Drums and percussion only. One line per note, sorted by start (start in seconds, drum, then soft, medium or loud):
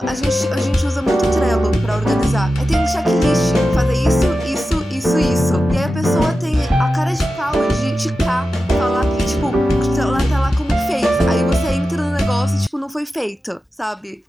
0.23 kick soft
0.23 hi-hat pedal medium
0.23 ride medium
0.40 snare soft
0.57 snare soft
0.57 ride soft
0.74 kick soft
0.74 ride medium
1.06 snare medium
1.23 kick soft
1.23 hi-hat pedal medium
1.23 ride medium
1.73 kick soft
1.73 ride medium
1.90 snare soft
2.06 snare soft
2.23 kick soft
2.23 hi-hat pedal medium
2.23 ride medium
2.55 ride soft
2.72 kick soft
2.72 ride medium
3.22 kick soft
3.22 hi-hat pedal medium
3.22 ride medium
3.55 snare medium
3.55 ride medium
4.05 kick soft
4.22 kick soft
4.22 hi-hat pedal medium
4.22 ride medium
4.39 snare soft
4.54 snare soft
4.71 kick soft
4.71 ride medium
5.21 hi-hat pedal medium
5.21 mid tom soft
5.38 mid tom medium
5.54 mid tom medium
5.71 high tom medium
5.87 high tom medium
6.04 high tom medium
6.21 snare medium
6.21 hi-hat pedal medium
6.53 kick medium
6.53 crash medium
6.70 kick soft
7.20 kick soft
7.20 hi-hat pedal medium
7.20 ride medium
7.53 ride soft
7.70 kick soft
7.70 ride medium
8.20 kick soft
8.20 hi-hat pedal medium
8.20 ride medium
8.53 snare soft
8.53 ride soft
8.69 kick soft
8.69 snare soft
8.69 ride medium
9.02 kick soft
9.02 ride soft
9.19 kick soft
9.19 hi-hat pedal medium
9.19 ride medium
9.70 kick soft
9.70 ride medium
10.19 kick soft
10.19 snare soft
10.19 hi-hat pedal soft
10.19 ride medium
10.52 kick medium
10.52 ride soft
10.69 kick soft
10.69 ride medium
11.03 snare medium
11.03 ride medium
11.20 hi-hat pedal medium
11.52 kick medium
11.52 ride medium
11.69 kick soft
12.19 kick soft
12.19 hi-hat pedal medium
12.19 ride medium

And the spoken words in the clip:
A gente, a gente usa muito Trello pra organizar. Aí tem um checklist. Fazer isso, isso, isso, isso. E aí a pessoa tem a cara de pau de ticar. Falar que, tipo, ela tá lá como fez. Aí você entra no negócio e, tipo, não foi feito, sabe?